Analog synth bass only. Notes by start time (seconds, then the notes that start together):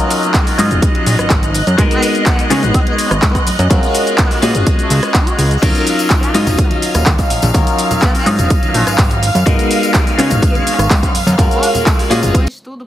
0.58 G#2
0.71 D#1
1.06 A#1
1.19 G#1
1.30 G#1
1.67 F#2
1.78 G#2
2.50 C#3
2.63 G#1
3.11 G#1
3.22 G#2
3.47 F#2
3.59 F#2
3.70 F#2
4.42 A#2
4.55 F#1
4.90 C#2
5.38 C#2
5.62 D#2
6.35 G#2
6.47 D#1
6.95 D#1
7.06 D#2
7.30 A#1
7.43 A#1
7.54 D#2
8.26 G#2
8.39 D#1
8.75 A#1
8.87 G#1
8.98 G#1
9.35 F#2
9.46 G#2
10.18 C#3
10.31 G#1
10.79 G#1
10.90 G#2
11.14 F#2
11.27 F#2
11.39 F#2
12.10 A#2
12.23 F#1